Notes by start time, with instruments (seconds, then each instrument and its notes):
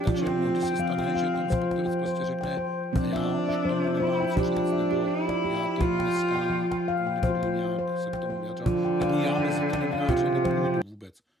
Already playing: cello D4
0.07 handpan F3 F4, cello C4, cajon bass
0.27 handpan G5, cajon slap
0.43 handpan G5, cajon slap
0.63 handpan G5
0.79 handpan F3 F5, cello C4
0.99 handpan G5, cajon slap
1.15 handpan F5, cajon slap
1.34 handpan G5
1.50 handpan F3 C5, cajon bass
1.71 cajon slap
1.86 handpan G5
2.06 handpan C5
2.24 cajon slap
2.41 handpan G5, cajon slap
2.57 handpan C5, cajon slap
2.93 handpan F3 C4, cello D4, cajon bass
3.13 handpan E5, cajon slap
3.29 handpan D5, cajon slap
3.49 handpan E5
3.65 handpan F3 C5
3.84 handpan E5
4.00 cello E4, handpan C5, cajon slap
4.20 handpan G5
4.36 handpan F3 G4, cello D4, cajon bass
4.56 cajon slap
4.73 handpan E5
4.92 handpan G4
5.08 cello E4, cajon slap
5.28 handpan D5, cajon slap
5.44 handpan G4, cajon slap
5.79 handpan F3 F4, cello F4, cajon bass, cajon slap
5.99 handpan G5, cajon slap
6.16 handpan G5
6.35 handpan G5, cajon slap
6.50 handpan F3
6.71 handpan G5, cajon slap
6.88 handpan F5
7.07 handpan G5
7.23 handpan F3 C5, cajon bass
7.43 cajon slap
7.59 cajon slap
7.79 handpan C5
8.13 handpan G5, cajon slap
8.30 handpan C5, cajon slap
8.49 cajon slap
8.64 cello D3, handpan F3 F4, cajon bass
8.85 handpan G5
9.01 handpan F5, cajon slap
9.37 handpan G5
9.57 handpan G5
9.73 cajon slap
9.92 handpan F5
10.08 cello C3, handpan F4 G5, cajon bass
10.44 handpan F3 C5 G5, cajon slap
10.64 handpan G5
10.79 cello B2